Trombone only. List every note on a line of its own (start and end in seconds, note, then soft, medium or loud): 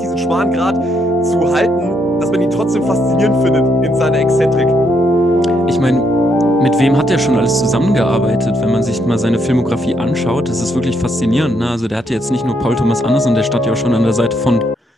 0.00 0.28 F3 soft
0.26 1.84 A3 soft
1.83 2.33 G3 soft
2.34 3.88 G3 soft
3.87 4.87 E3 soft
4.86 5.36 F3 medium
5.34 5.81 G3 soft
5.82 6.33 F3 soft
6.31 6.81 G3 soft
6.80 8.56 A3 soft
8.87 11.50 C3 soft
12.07 14.74 C#3 soft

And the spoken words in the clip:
diesen schmalen Grad zu halten, dass man ihn trotzdem faszinierend findet in seiner Exzentrik. Ich meine, mit wem hat er schon alles zusammengearbeitet, wenn man sich mal seine Filmografie anschaut? Das ist wirklich faszinierend. Ne? Also der hatte jetzt nicht nur Paul Thomas Anderson, der stand ja auch schon an der Seite von